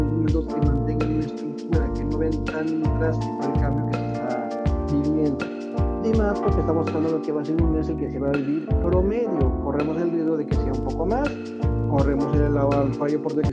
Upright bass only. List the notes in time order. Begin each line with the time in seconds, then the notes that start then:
Already playing: A1
0.63 A#1
1.74 G1
2.86 A1
3.56 A#1
4.66 D#2
5.79 F2
6.49 G2
7.59 D2
8.71 D#2
9.41 D#2
10.52 G1
11.64 A1
12.34 A#1
13.44 G1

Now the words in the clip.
algún momento se mantengan una estructura, que no ven tan drástico el cambio que se está viviendo. Y más porque estamos hablando que va a ser un mes el que se va a vivir promedio. Corremos el riesgo de que sea un poco más, corremos el a lo mejor por que